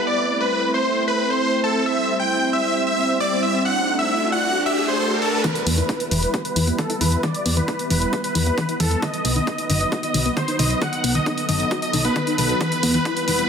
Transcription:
0.07 0.37 D5 loud
0.40 0.71 B4 medium
0.74 1.04 C5 medium
1.08 1.28 B4 medium
1.30 1.60 C5 loud
1.64 1.84 A4 medium
1.86 2.16 E5 loud
1.86 riser medium
2.20 2.50 G5 medium
2.53 2.83 E5 medium
2.87 3.17 E5 loud
3.20 3.40 D5 medium
3.43 3.63 E5 medium
3.65 3.95 F#5 loud
3.99 4.29 E5 medium
4.32 4.62 F#5 medium
4.66 4.86 E5 medium
4.88 5.18 C5 loud
5.22 5.42 A4 medium
5.44 5.55 E3 medium
5.44 5.74 B4 loud
5.44 kick loud
5.44 closed hi-hat medium
5.55 closed hi-hat medium
5.67 5.82 E2 loud
5.67 5.77 B3 medium
5.67 open hi-hat loud
5.78 5.85 E3 medium
5.78 6.08 B4 medium
5.78 closed hi-hat medium
5.89 5.96 E4 medium
5.89 kick loud
5.89 closed hi-hat medium
6.00 closed hi-hat medium
6.11 6.27 E1 medium
6.11 6.22 E3 medium
6.11 6.41 B4 medium
6.11 open hi-hat medium
6.23 closed hi-hat medium
6.34 6.44 G4 medium
6.34 kick loud
6.34 closed hi-hat medium
6.45 6.75 B4 medium
6.45 closed hi-hat medium
6.56 6.72 E2 medium
6.56 6.67 E3 medium
6.56 open hi-hat loud
6.67 6.75 B3 medium
6.67 closed hi-hat medium
6.78 6.86 E3 medium
6.78 6.99 A4 medium
6.78 kick loud
6.78 closed hi-hat medium
6.90 6.94 E4 medium
6.90 closed hi-hat medium
7.01 7.16 E2 loud
7.01 7.08 E3 medium
7.01 7.21 B4 medium
7.01 open hi-hat medium
7.12 closed hi-hat medium
7.23 7.34 E3 medium
7.23 7.53 D5 medium
7.23 kick loud
7.23 closed hi-hat medium
7.34 closed hi-hat medium
7.46 7.61 E2 loud
7.46 7.56 B3 medium
7.46 open hi-hat loud
7.57 7.64 E3 medium
7.57 7.87 B4 medium
7.57 closed hi-hat medium
7.68 7.76 E4 medium
7.68 kick loud
7.68 closed hi-hat medium
7.79 closed hi-hat medium
7.90 8.06 E1 medium
7.90 8.01 E3 medium
7.90 8.21 B4 medium
7.90 open hi-hat medium
8.02 closed hi-hat medium
8.13 8.24 G4 medium
8.13 kick loud
8.13 closed hi-hat medium
8.24 8.44 B4 medium
8.24 closed hi-hat medium
8.35 8.51 E2 medium
8.35 8.46 E3 medium
8.35 open hi-hat loud
8.46 8.54 B3 medium
8.46 8.77 B4 loud
8.46 closed hi-hat medium
8.58 8.65 E3 medium
8.58 kick loud
8.58 closed hi-hat medium
8.69 8.73 E4 medium
8.69 closed hi-hat medium
8.80 8.95 E2 loud
8.80 8.88 E3 medium
8.80 9.00 A4 medium
8.80 open hi-hat loud
8.91 closed hi-hat medium
9.02 9.13 D#3 medium
9.02 9.32 D#5 loud
9.02 kick loud
9.02 closed hi-hat medium
9.14 closed hi-hat medium
9.25 9.40 B1 loud
9.25 9.35 B3 medium
9.25 open hi-hat loud
9.36 9.44 D#3 medium
9.36 9.66 D#5 medium
9.36 closed hi-hat medium
9.47 9.55 D#4 medium
9.47 kick loud
9.47 closed hi-hat medium
9.58 closed hi-hat medium
9.70 9.85 F#1 medium
9.70 9.80 D#3 medium
9.70 10.00 D#5 medium
9.70 open hi-hat medium
9.81 closed hi-hat medium
9.92 10.03 F#4 medium
9.92 kick loud
9.92 closed hi-hat medium
10.03 10.33 D#5 medium
10.03 closed hi-hat medium
10.14 10.30 B1 medium
10.14 10.25 D#3 medium
10.14 open hi-hat loud
10.26 10.33 B3 medium
10.26 closed hi-hat medium
10.37 10.44 D#3 medium
10.37 10.57 C5 medium
10.37 kick loud
10.37 closed hi-hat medium
10.48 10.52 D#4 medium
10.48 closed hi-hat medium
10.59 10.75 B1 loud
10.59 10.67 D#3 medium
10.59 10.79 D#5 medium
10.59 open hi-hat loud
10.70 closed hi-hat medium
10.82 10.92 D#3 medium
10.82 11.12 F#5 medium
10.82 kick loud
10.82 closed hi-hat medium
10.93 closed hi-hat medium
11.04 11.19 B1 loud
11.04 11.15 B3 medium
11.04 open hi-hat loud
11.15 11.23 D#3 medium
11.15 11.45 D#5 medium
11.15 closed hi-hat medium
11.26 11.34 D#4 medium
11.26 kick loud
11.26 closed hi-hat medium
11.38 closed hi-hat medium
11.49 11.64 F#1 medium
11.49 11.59 D#3 medium
11.49 11.79 D#5 medium
11.49 open hi-hat medium
11.60 closed hi-hat medium
11.71 11.82 F#4 medium
11.71 kick loud
11.71 closed hi-hat medium
11.82 12.02 D#5 medium
11.82 closed hi-hat medium
11.93 12.09 B1 medium
11.93 12.04 D#3 medium
11.93 open hi-hat loud
12.05 12.12 B3 medium
12.05 12.35 B4 medium
12.05 closed hi-hat medium
12.16 12.23 D#3 medium
12.16 kick loud
12.16 closed hi-hat medium
12.27 12.32 D#4 medium
12.27 closed hi-hat medium
12.38 12.54 B1 medium
12.38 12.46 D#3 medium
12.38 12.58 B4 medium
12.38 open hi-hat loud
12.49 closed hi-hat medium
12.61 12.71 E3 medium
12.61 12.91 B4 loud
12.61 kick loud
12.61 closed hi-hat medium
12.61 riser medium
12.72 closed hi-hat medium
12.83 12.98 E2 loud
12.83 12.94 B3 medium
12.83 open hi-hat loud
12.94 13.02 E3 medium
12.94 13.24 B4 medium
12.94 closed hi-hat medium
13.05 13.13 E4 medium
13.05 kick loud
13.05 closed hi-hat medium
13.17 closed hi-hat medium
13.28 13.43 E1 medium
13.28 13.38 E3 medium
13.28 13.48 B4 medium
13.28 open hi-hat medium
13.39 closed hi-hat medium

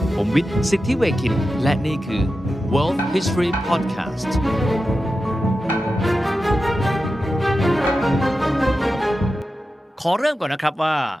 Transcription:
0.02 taiko loud
0.02 taiko high medium
0.29 taiko high medium
0.45 taiko high medium
0.55 taiko medium
0.55 taiko low-mid medium
0.55 taiko mid medium
0.55 taiko high medium
0.82 taiko low-mid medium
0.82 taiko mid medium
0.82 taiko high soft
0.99 taiko low-mid medium
0.99 taiko mid medium
1.10 taiko low-mid medium
1.10 taiko mid medium
1.10 taiko high medium
1.26 taiko low-mid medium
1.26 taiko mid medium
1.37 taiko low-mid loud
1.37 taiko mid loud
1.37 taiko high soft
1.54 taiko high medium
1.63 taiko low-mid medium
1.63 taiko mid loud
1.63 taiko high medium
1.92 taiko high soft
2.07 taiko high medium
2.18 taiko medium
2.18 taiko low-mid medium
2.18 taiko mid loud
2.18 taiko high medium
2.45 taiko low-mid medium
2.45 taiko mid medium
2.45 taiko high soft
2.61 taiko low-mid medium
2.61 taiko mid medium
2.61 taiko high medium
2.71 taiko low-mid medium
2.71 taiko mid medium
2.71 taiko high medium
2.98 taiko rim medium
2.98 taiko high medium
3.15 taiko high soft
3.25 taiko low-mid loud
3.25 taiko mid loud
3.25 taiko high medium
3.52 taiko rim medium
3.52 taiko medium
3.52 taiko high medium
3.69 taiko high medium
3.79 taiko high medium
4.07 taiko high medium
4.23 taiko high medium
4.34 taiko loud
4.34 taiko low-mid medium
4.34 taiko mid medium
4.34 taiko high medium
4.51 taiko low-mid medium
4.51 taiko mid medium
4.61 taiko low-mid loud
4.61 taiko mid medium
4.61 taiko high medium
4.78 taiko high medium
4.88 taiko medium
4.88 taiko low-mid medium
4.88 taiko mid medium
4.88 taiko high medium
5.04 taiko low-mid medium
5.04 taiko mid medium
5.15 taiko low-mid medium
5.15 taiko mid medium
5.15 taiko high soft
5.31 taiko low-mid medium
5.31 taiko mid medium
5.42 taiko low-mid medium
5.42 taiko mid loud
5.42 taiko high medium
5.69 taiko rim medium
5.69 taiko high soft
5.86 taiko high medium
5.96 taiko low-mid loud
5.96 taiko mid medium
5.96 taiko high medium
6.23 taiko high soft
6.39 taiko high soft
6.50 taiko medium
6.50 taiko low-mid medium
6.50 taiko mid medium
6.50 taiko high medium
6.66 taiko low-mid medium
6.66 taiko mid medium
6.77 taiko low-mid loud
6.77 taiko mid medium
6.77 taiko high soft
6.93 taiko high medium
7.04 taiko low-mid medium
7.04 taiko mid medium
7.04 taiko high medium
7.21 taiko low-mid medium
7.21 taiko mid medium
7.31 taiko low-mid medium
7.31 taiko mid medium
7.31 taiko high soft
7.48 taiko low-mid medium
7.48 taiko mid medium
7.58 taiko low-mid loud
7.58 taiko mid loud
7.58 taiko high medium
7.85 taiko rim medium
7.85 taiko medium
7.85 taiko high soft
8.01 taiko high medium
8.12 taiko low-mid loud
8.12 taiko mid loud
8.12 taiko high medium
8.39 taiko high soft
8.56 taiko high soft
8.66 taiko loud
8.66 taiko high medium
8.94 taiko high soft
9.10 taiko high medium
9.20 taiko medium
9.20 taiko low-mid loud
9.20 taiko mid loud
9.20 taiko high medium

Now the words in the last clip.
ผมวิทย์ สิทธิเวคิน และนี่คือ World History Podcast อเริ่มก่อนนะครับว่า